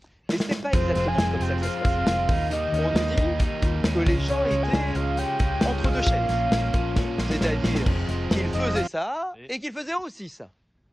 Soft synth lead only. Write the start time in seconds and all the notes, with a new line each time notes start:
0.74 C5
1.08 G#5
1.42 G5
1.62 F5
2.52 D#5
4.29 C#5
4.63 G#5
4.96 F5
5.18 G5
5.85 F5
8.54 D#5
8.76 F5